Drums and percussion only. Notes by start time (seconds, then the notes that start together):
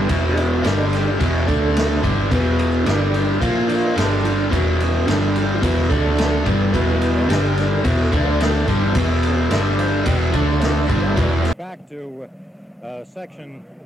0.09 kick, ride
0.37 ride
0.64 snare, ride
0.93 snare, ride
1.20 kick, ride
1.48 kick, ride
1.76 snare, ride
2.04 kick, ride
2.31 kick, ride
2.59 ride
2.86 snare, ride
3.14 ride
3.42 kick, ride
3.69 ride
3.97 snare, ride
4.25 ride
4.52 kick, ride
4.80 ride
5.08 snare, ride
5.36 ride
5.63 kick, ride
5.91 kick, ride
6.18 snare, ride
6.46 kick, ride
6.74 kick, ride
7.01 ride
7.30 snare, ride
7.57 snare, ride
7.84 kick, ride
8.13 kick, ride
8.40 snare, ride
8.68 kick, ride
8.95 kick, ride
9.23 ride
9.51 snare, ride
9.79 ride
10.06 kick, ride
10.33 kick, ride
10.61 snare, ride
10.89 kick, ride
11.17 kick, ride
11.45 snare, ride